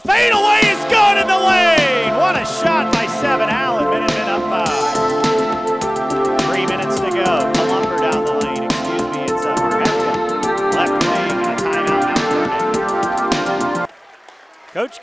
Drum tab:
CC |----------------|----------------|x---------------|----------------|
HH |----------------|----------------|xxxxxx-xxxxxxxxx|xxxxxx-xxxxxxxxx|
SD |----o-------o---|----o-------o---|----o-------o---|----o-------o---|
T2 |----------------|----------------|--o-----------o-|--o-------------|
BD |----------------|o---o---o-------|o-----o-o-------|o-----o-o-o-----|

CC |----------------|----------------|
HH |xxxxxx-xxxxxxxxx|xxxxxx-xxxxxxxxx|
SD |----o-------o---|----o-------o---|
T2 |--o-----------o-|--o-------------|
BD |o-----o-o-------|o-----o-o-o-----|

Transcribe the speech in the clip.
fade away is good in the lane. What a shot by Seven Allen. Minutemen up five. Three minutes to go. Columber down the lane. Excuse me, it's uh, Marhefka. Left wing and a timeout, Mount Vernon. Coach